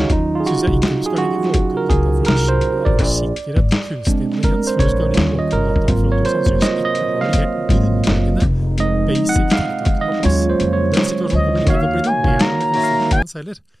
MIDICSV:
0, 0, Header, 1, 6, 480
1, 0, Start_track
1, 0, Tempo, 722892
1, 66, Time_signature, 4, 2, 24, 8
1, 8781, End_track
2, 0, Start_track
2, 0, Title_t, "Analog synth lead"
2, 0, Program_c, 0, 81
2, 7534, Note_on_c, 0, 75, 82
2, 7744, Note_off_c, 0, 75, 0
2, 7776, Note_on_c, 0, 77, 92
2, 8008, Note_on_c, 0, 80, 97
2, 8018, Note_off_c, 0, 77, 0
2, 8236, Note_on_c, 0, 82, 104
2, 8246, Note_off_c, 0, 80, 0
2, 8711, Note_off_c, 0, 82, 0
2, 8715, Note_on_c, 0, 80, 103
2, 8781, Note_off_c, 0, 80, 0
2, 8781, End_track
3, 0, Start_track
3, 0, Title_t, "Tine electric piano"
3, 0, Program_c, 1, 4
3, 0, Control_c, 1, 64, 127
3, 0, Note_on_c, 1, 49, 75
3, 0, Note_on_c, 1, 51, 83
3, 0, Note_on_c, 1, 63, 67
3, 0, Note_on_c, 1, 66, 69
3, 0, Note_on_c, 1, 68, 70
3, 0, Note_on_c, 1, 73, 68
3, 0, Note_on_c, 1, 75, 69
3, 0, Note_on_c, 1, 77, 78
3, 63, Note_on_c, 1, 54, 46
3, 65, Note_on_c, 1, 61, 42
3, 69, Note_on_c, 1, 65, 55
3, 74, Note_off_c, 1, 73, 0
3, 74, Control_c, 1, 64, 0
3, 76, Note_off_c, 1, 49, 0
3, 76, Note_off_c, 1, 51, 0
3, 76, Note_off_c, 1, 75, 0
3, 78, Note_off_c, 1, 77, 0
3, 79, Note_off_c, 1, 63, 0
3, 79, Note_off_c, 1, 68, 0
3, 80, Note_off_c, 1, 66, 0
3, 82, Note_on_c, 1, 63, 65
3, 181, Control_c, 1, 64, 127
3, 227, Note_off_c, 1, 65, 0
3, 231, Note_off_c, 1, 63, 0
3, 235, Note_on_c, 1, 65, 68
3, 267, Note_on_c, 1, 68, 61
3, 281, Note_off_c, 1, 65, 0
3, 303, Note_off_c, 1, 68, 0
3, 308, Note_on_c, 1, 66, 83
3, 704, Note_on_c, 1, 68, 77
3, 711, Note_off_c, 1, 66, 0
3, 770, Note_off_c, 1, 54, 0
3, 772, Note_off_c, 1, 61, 0
3, 778, Note_on_c, 1, 54, 45
3, 779, Note_on_c, 1, 65, 47
3, 780, Note_on_c, 1, 61, 39
3, 786, Note_on_c, 1, 66, 83
3, 791, Note_off_c, 1, 68, 0
3, 998, Note_off_c, 1, 54, 0
3, 998, Note_off_c, 1, 61, 0
3, 998, Note_off_c, 1, 65, 0
3, 1175, Note_on_c, 1, 70, 79
3, 1190, Note_off_c, 1, 66, 0
3, 1257, Note_on_c, 1, 68, 78
3, 1266, Note_off_c, 1, 70, 0
3, 1503, Note_on_c, 1, 70, 92
3, 1509, Note_off_c, 1, 68, 0
3, 1650, Note_on_c, 1, 72, 86
3, 1662, Note_off_c, 1, 70, 0
3, 1760, Note_off_c, 1, 72, 0
3, 1894, Note_on_c, 1, 74, 83
3, 1993, Control_c, 1, 64, 0
3, 2114, Control_c, 1, 64, 127
3, 2349, Note_off_c, 1, 74, 0
3, 2707, Note_on_c, 1, 56, 56
3, 2708, Note_on_c, 1, 60, 49
3, 2713, Note_on_c, 1, 62, 53
3, 2951, Note_on_c, 1, 70, 84
3, 3050, Note_off_c, 1, 56, 0
3, 3051, Note_off_c, 1, 60, 0
3, 3054, Note_off_c, 1, 62, 0
3, 3103, Note_on_c, 1, 72, 72
3, 3106, Note_off_c, 1, 70, 0
3, 3185, Note_on_c, 1, 73, 85
3, 3190, Note_off_c, 1, 72, 0
3, 3413, Note_on_c, 1, 55, 56
3, 3414, Note_on_c, 1, 61, 48
3, 3421, Note_on_c, 1, 65, 62
3, 3433, Control_c, 1, 64, 0
3, 3553, Control_c, 1, 64, 127
3, 3577, Note_on_c, 1, 75, 75
3, 3590, Note_off_c, 1, 73, 0
3, 3667, Note_off_c, 1, 75, 0
3, 3669, Note_on_c, 1, 70, 79
3, 3875, Note_off_c, 1, 55, 0
3, 3876, Note_off_c, 1, 61, 0
3, 3879, Note_off_c, 1, 65, 0
3, 3899, Note_on_c, 1, 54, 49
3, 3905, Note_on_c, 1, 60, 48
3, 3907, Note_on_c, 1, 58, 44
3, 3908, Note_on_c, 1, 65, 56
3, 3914, Control_c, 1, 64, 0
3, 4042, Control_c, 1, 64, 127
3, 4061, Note_on_c, 1, 73, 84
3, 4072, Note_off_c, 1, 70, 0
3, 4141, Note_off_c, 1, 73, 0
3, 4154, Note_on_c, 1, 72, 93
3, 4396, Note_on_c, 1, 75, 89
3, 4397, Note_off_c, 1, 72, 0
3, 4540, Note_off_c, 1, 75, 0
3, 4548, Note_on_c, 1, 75, 92
3, 4596, Note_off_c, 1, 54, 0
3, 4599, Note_off_c, 1, 60, 0
3, 4600, Note_off_c, 1, 58, 0
3, 4600, Note_off_c, 1, 65, 0
3, 4788, Note_on_c, 1, 77, 97
3, 4790, Note_off_c, 1, 75, 0
3, 5114, Note_on_c, 1, 54, 50
3, 5115, Note_on_c, 1, 58, 46
3, 5117, Note_on_c, 1, 60, 42
3, 5120, Note_on_c, 1, 65, 55
3, 5237, Note_off_c, 1, 77, 0
3, 5326, Note_off_c, 1, 54, 0
3, 5327, Note_off_c, 1, 58, 0
3, 5328, Note_off_c, 1, 60, 0
3, 5329, Note_off_c, 1, 65, 0
3, 5595, Control_c, 1, 64, 0
3, 5711, Control_c, 1, 64, 127
3, 5835, Note_on_c, 1, 56, 55
3, 5837, Note_on_c, 1, 60, 48
3, 5841, Note_on_c, 1, 63, 54
3, 5844, Note_on_c, 1, 75, 89
3, 6164, Note_off_c, 1, 75, 0
3, 6169, Note_on_c, 1, 78, 98
3, 6236, Note_off_c, 1, 78, 0
3, 6325, Note_on_c, 1, 77, 100
3, 6524, Note_off_c, 1, 56, 0
3, 6525, Note_off_c, 1, 60, 0
3, 6527, Note_off_c, 1, 63, 0
3, 6645, Note_off_c, 1, 77, 0
3, 6648, Note_on_c, 1, 75, 88
3, 6715, Note_off_c, 1, 75, 0
3, 6793, Note_on_c, 1, 54, 58
3, 6793, Note_on_c, 1, 56, 55
3, 6794, Control_c, 1, 64, 0
3, 6796, Note_on_c, 1, 61, 57
3, 6799, Note_on_c, 1, 65, 66
3, 6809, Note_on_c, 1, 73, 91
3, 6927, Control_c, 1, 64, 127
3, 6962, Note_off_c, 1, 73, 0
3, 6969, Note_on_c, 1, 72, 72
3, 7122, Note_off_c, 1, 72, 0
3, 7124, Note_on_c, 1, 73, 72
3, 7133, Note_off_c, 1, 54, 0
3, 7134, Note_off_c, 1, 56, 0
3, 7135, Note_off_c, 1, 61, 0
3, 7137, Note_off_c, 1, 65, 0
3, 7339, Note_off_c, 1, 73, 0
3, 7735, Note_on_c, 1, 51, 78
3, 7744, Note_on_c, 1, 58, 72
3, 7753, Control_c, 1, 64, 0
3, 7753, Note_on_c, 1, 66, 67
3, 7760, Note_on_c, 1, 73, 75
3, 7770, Note_on_c, 1, 77, 96
3, 7859, Control_c, 1, 64, 127
3, 8077, Note_off_c, 1, 51, 0
3, 8081, Note_off_c, 1, 58, 0
3, 8086, Note_off_c, 1, 66, 0
3, 8089, Note_off_c, 1, 73, 0
3, 8095, Note_off_c, 1, 77, 0
3, 8120, Note_on_c, 1, 51, 61
3, 8127, Note_on_c, 1, 58, 55
3, 8134, Note_on_c, 1, 66, 59
3, 8144, Note_on_c, 1, 73, 61
3, 8153, Note_on_c, 1, 77, 70
3, 8424, Note_off_c, 1, 51, 0
3, 8428, Note_off_c, 1, 58, 0
3, 8431, Note_off_c, 1, 66, 0
3, 8437, Note_off_c, 1, 73, 0
3, 8441, Note_off_c, 1, 77, 0
3, 8447, Note_on_c, 1, 51, 67
3, 8455, Note_on_c, 1, 58, 64
3, 8465, Note_on_c, 1, 66, 58
3, 8475, Note_on_c, 1, 73, 59
3, 8482, Note_on_c, 1, 76, 57
3, 8522, Note_on_c, 1, 77, 77
3, 8529, Note_off_c, 1, 76, 0
3, 8781, Note_off_c, 1, 51, 0
3, 8781, Note_off_c, 1, 58, 0
3, 8781, Note_off_c, 1, 66, 0
3, 8781, Note_off_c, 1, 73, 0
3, 8781, Note_off_c, 1, 77, 0
3, 8781, End_track
4, 0, Start_track
4, 0, Title_t, "Analog synth pad"
4, 0, Program_c, 2, 89
4, 3906, Note_on_c, 2, 48, 76
4, 3907, Note_on_c, 2, 65, 83
4, 3908, Note_on_c, 2, 54, 70
4, 3909, Note_on_c, 2, 58, 71
4, 5569, Note_off_c, 2, 65, 0
4, 5570, Note_off_c, 2, 54, 0
4, 5571, Note_off_c, 2, 58, 0
4, 5587, Note_on_c, 2, 53, 71
4, 5593, Note_on_c, 2, 56, 71
4, 5595, Note_on_c, 2, 63, 80
4, 6759, Note_off_c, 2, 48, 0
4, 6775, Note_off_c, 2, 53, 0
4, 6778, Note_off_c, 2, 63, 0
4, 6787, Note_on_c, 2, 58, 72
4, 6788, Note_on_c, 2, 65, 87
4, 6792, Note_on_c, 2, 49, 75
4, 7728, Note_off_c, 2, 56, 0
4, 7737, Note_off_c, 2, 58, 0
4, 7737, Note_off_c, 2, 65, 0
4, 7739, Note_off_c, 2, 49, 0
4, 8781, End_track
5, 0, Start_track
5, 0, Title_t, "Upright bass"
5, 0, Program_c, 3, 32
5, 71, Note_on_c, 3, 39, 82
5, 273, Note_off_c, 3, 39, 0
5, 453, Note_on_c, 3, 36, 71
5, 530, Note_off_c, 3, 36, 0
5, 1268, Note_on_c, 3, 37, 82
5, 1471, Note_off_c, 3, 37, 0
5, 1514, Note_on_c, 3, 36, 77
5, 1715, Note_off_c, 3, 36, 0
5, 1910, Note_on_c, 3, 33, 77
5, 1990, Note_off_c, 3, 33, 0
5, 1990, Note_on_c, 3, 34, 86
5, 2193, Note_off_c, 3, 34, 0
5, 2372, Note_on_c, 3, 32, 79
5, 2449, Note_off_c, 3, 32, 0
5, 3187, Note_on_c, 3, 34, 84
5, 3391, Note_off_c, 3, 34, 0
5, 3431, Note_on_c, 3, 39, 96
5, 3633, Note_off_c, 3, 39, 0
5, 3670, Note_on_c, 3, 31, 80
5, 3873, Note_off_c, 3, 31, 0
5, 3913, Note_on_c, 3, 32, 84
5, 4114, Note_off_c, 3, 32, 0
5, 4298, Note_on_c, 3, 30, 79
5, 4372, Note_off_c, 3, 30, 0
5, 5112, Note_on_c, 3, 32, 91
5, 5314, Note_off_c, 3, 32, 0
5, 5363, Note_on_c, 3, 30, 91
5, 5560, Note_off_c, 3, 30, 0
5, 5596, Note_on_c, 3, 29, 95
5, 6000, Note_off_c, 3, 29, 0
5, 6805, Note_on_c, 3, 39, 94
5, 7001, Note_off_c, 3, 39, 0
5, 7044, Note_on_c, 3, 41, 85
5, 7241, Note_off_c, 3, 41, 0
5, 7519, Note_on_c, 3, 38, 89
5, 7718, Note_off_c, 3, 38, 0
5, 7753, Note_on_c, 3, 39, 85
5, 7954, Note_off_c, 3, 39, 0
5, 8133, Note_on_c, 3, 36, 70
5, 8210, Note_off_c, 3, 36, 0
5, 8781, End_track
6, 0, Start_track
6, 0, Title_t, "Drums"
6, 64, Note_on_c, 9, 42, 70
6, 65, Note_on_c, 9, 36, 95
6, 131, Note_off_c, 9, 42, 0
6, 132, Note_off_c, 9, 36, 0
6, 312, Note_on_c, 9, 42, 63
6, 378, Note_off_c, 9, 42, 0
6, 448, Note_on_c, 9, 36, 85
6, 514, Note_off_c, 9, 36, 0
6, 544, Note_on_c, 9, 42, 76
6, 552, Note_on_c, 9, 38, 108
6, 610, Note_off_c, 9, 42, 0
6, 618, Note_off_c, 9, 38, 0
6, 773, Note_on_c, 9, 42, 61
6, 840, Note_off_c, 9, 42, 0
6, 949, Note_on_c, 9, 38, 30
6, 1015, Note_off_c, 9, 38, 0
6, 1020, Note_on_c, 9, 42, 77
6, 1025, Note_on_c, 9, 36, 81
6, 1087, Note_off_c, 9, 42, 0
6, 1092, Note_off_c, 9, 36, 0
6, 1260, Note_on_c, 9, 36, 65
6, 1265, Note_on_c, 9, 42, 53
6, 1326, Note_off_c, 9, 36, 0
6, 1331, Note_off_c, 9, 42, 0
6, 1493, Note_on_c, 9, 42, 77
6, 1516, Note_on_c, 9, 38, 104
6, 1559, Note_off_c, 9, 42, 0
6, 1583, Note_off_c, 9, 38, 0
6, 1735, Note_on_c, 9, 42, 61
6, 1801, Note_off_c, 9, 42, 0
6, 1902, Note_on_c, 9, 36, 77
6, 1968, Note_off_c, 9, 36, 0
6, 1984, Note_on_c, 9, 42, 77
6, 1985, Note_on_c, 9, 36, 101
6, 2050, Note_off_c, 9, 42, 0
6, 2051, Note_off_c, 9, 36, 0
6, 2233, Note_on_c, 9, 42, 68
6, 2299, Note_off_c, 9, 42, 0
6, 2367, Note_on_c, 9, 36, 97
6, 2434, Note_off_c, 9, 36, 0
6, 2464, Note_on_c, 9, 42, 76
6, 2472, Note_on_c, 9, 38, 113
6, 2530, Note_off_c, 9, 42, 0
6, 2538, Note_off_c, 9, 38, 0
6, 2690, Note_on_c, 9, 42, 58
6, 2702, Note_on_c, 9, 36, 90
6, 2757, Note_off_c, 9, 42, 0
6, 2768, Note_off_c, 9, 36, 0
6, 2866, Note_on_c, 9, 38, 33
6, 2932, Note_off_c, 9, 38, 0
6, 2941, Note_on_c, 9, 42, 76
6, 2947, Note_on_c, 9, 36, 82
6, 3007, Note_off_c, 9, 42, 0
6, 3013, Note_off_c, 9, 36, 0
6, 3181, Note_on_c, 9, 36, 75
6, 3188, Note_on_c, 9, 42, 61
6, 3248, Note_off_c, 9, 36, 0
6, 3255, Note_off_c, 9, 42, 0
6, 3413, Note_on_c, 9, 42, 79
6, 3436, Note_on_c, 9, 38, 103
6, 3479, Note_off_c, 9, 42, 0
6, 3502, Note_off_c, 9, 38, 0
6, 3657, Note_on_c, 9, 42, 57
6, 3724, Note_off_c, 9, 42, 0
6, 3823, Note_on_c, 9, 36, 81
6, 3889, Note_off_c, 9, 36, 0
6, 3904, Note_on_c, 9, 42, 79
6, 3906, Note_on_c, 9, 36, 116
6, 3971, Note_off_c, 9, 42, 0
6, 3973, Note_off_c, 9, 36, 0
6, 4149, Note_on_c, 9, 42, 69
6, 4216, Note_off_c, 9, 42, 0
6, 4291, Note_on_c, 9, 36, 96
6, 4358, Note_off_c, 9, 36, 0
6, 4389, Note_on_c, 9, 42, 72
6, 4397, Note_on_c, 9, 38, 119
6, 4456, Note_off_c, 9, 42, 0
6, 4464, Note_off_c, 9, 38, 0
6, 4615, Note_on_c, 9, 42, 68
6, 4681, Note_off_c, 9, 42, 0
6, 4794, Note_on_c, 9, 38, 29
6, 4861, Note_off_c, 9, 38, 0
6, 4867, Note_on_c, 9, 42, 85
6, 4872, Note_on_c, 9, 36, 87
6, 4933, Note_off_c, 9, 42, 0
6, 4939, Note_off_c, 9, 36, 0
6, 5106, Note_on_c, 9, 36, 74
6, 5114, Note_on_c, 9, 42, 58
6, 5173, Note_off_c, 9, 36, 0
6, 5181, Note_off_c, 9, 42, 0
6, 5336, Note_on_c, 9, 42, 82
6, 5359, Note_on_c, 9, 38, 122
6, 5402, Note_off_c, 9, 42, 0
6, 5426, Note_off_c, 9, 38, 0
6, 5580, Note_on_c, 9, 42, 59
6, 5590, Note_on_c, 9, 36, 94
6, 5646, Note_off_c, 9, 42, 0
6, 5656, Note_off_c, 9, 36, 0
6, 5828, Note_on_c, 9, 42, 78
6, 5894, Note_off_c, 9, 42, 0
6, 6076, Note_on_c, 9, 42, 66
6, 6142, Note_off_c, 9, 42, 0
6, 6214, Note_on_c, 9, 36, 89
6, 6280, Note_off_c, 9, 36, 0
6, 6309, Note_on_c, 9, 42, 76
6, 6317, Note_on_c, 9, 38, 118
6, 6376, Note_off_c, 9, 42, 0
6, 6384, Note_off_c, 9, 38, 0
6, 6541, Note_on_c, 9, 42, 66
6, 6549, Note_on_c, 9, 36, 96
6, 6608, Note_off_c, 9, 42, 0
6, 6616, Note_off_c, 9, 36, 0
6, 6720, Note_on_c, 9, 38, 31
6, 6787, Note_off_c, 9, 38, 0
6, 6793, Note_on_c, 9, 42, 87
6, 6859, Note_off_c, 9, 42, 0
6, 7037, Note_on_c, 9, 42, 61
6, 7103, Note_off_c, 9, 42, 0
6, 7261, Note_on_c, 9, 42, 84
6, 7285, Note_on_c, 9, 38, 110
6, 7328, Note_off_c, 9, 42, 0
6, 7351, Note_off_c, 9, 38, 0
6, 7504, Note_on_c, 9, 42, 61
6, 7570, Note_off_c, 9, 42, 0
6, 7672, Note_on_c, 9, 38, 32
6, 7739, Note_off_c, 9, 38, 0
6, 7747, Note_on_c, 9, 42, 74
6, 7748, Note_on_c, 9, 36, 111
6, 7813, Note_off_c, 9, 42, 0
6, 7815, Note_off_c, 9, 36, 0
6, 7994, Note_on_c, 9, 42, 66
6, 8060, Note_off_c, 9, 42, 0
6, 8130, Note_on_c, 9, 36, 86
6, 8196, Note_off_c, 9, 36, 0
6, 8230, Note_on_c, 9, 42, 78
6, 8238, Note_on_c, 9, 38, 113
6, 8296, Note_off_c, 9, 42, 0
6, 8304, Note_off_c, 9, 38, 0
6, 8370, Note_on_c, 9, 42, 48
6, 8436, Note_off_c, 9, 42, 0
6, 8457, Note_on_c, 9, 46, 47
6, 8523, Note_off_c, 9, 46, 0
6, 8631, Note_on_c, 9, 38, 32
6, 8698, Note_off_c, 9, 38, 0
6, 8704, Note_on_c, 9, 42, 78
6, 8707, Note_on_c, 9, 36, 78
6, 8770, Note_off_c, 9, 42, 0
6, 8773, Note_off_c, 9, 36, 0
6, 8781, End_track
0, 0, End_of_file